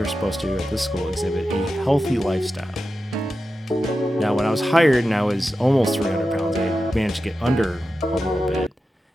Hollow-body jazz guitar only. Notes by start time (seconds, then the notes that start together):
0.04 F3 B3 D4 G#4
1.50 F3 B3 D4 G#4
3.13 A3 C#4 D#4
3.83 A3 C#4 D#4
4.75 G#3 B3 E4
5.83 G#3 B3 E4
6.55 F#3 A#3 E4 G#4
7.46 F#3 A#3 E4 G#4
8.54 A3 C#4 D#4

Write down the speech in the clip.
are supposed to at this school exhibit a healthy lifestyle. Now, when I was hired and I was almost 300 pounds, I had managed to get under a little bit.